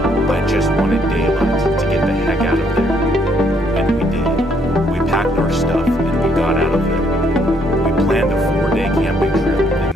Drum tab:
RD |--------x---x---|----x-----x-xx--|x-x-x---x-x-x-xx|x-x-x---x-x-x-xx|
SD |-o-o---------o--|-----o---o--oooo|-o-o---------o--|-----o---o------|

RD |x-x-x---x-x-x-x-|
SD |-o-o---------o--|